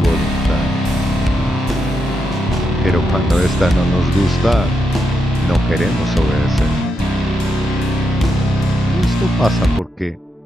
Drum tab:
CC |----------------|x-x-x-x-x-x-x-x-|x-x-x-x-x-x-x-x-|
HH |o---o---o-------|----------------|----------------|
SD |--------o--oo---|--------o-------|--------o-------|
T2 |--------------o-|----------------|----------------|
FT |---------------o|----------------|----------------|
BD |o-o---o---------|o-o---o----o--o-|o-------o---o--o|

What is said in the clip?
voluntad? Pero cuando ésta no nos gusta, no queremos obedecer. Y esto pasa porque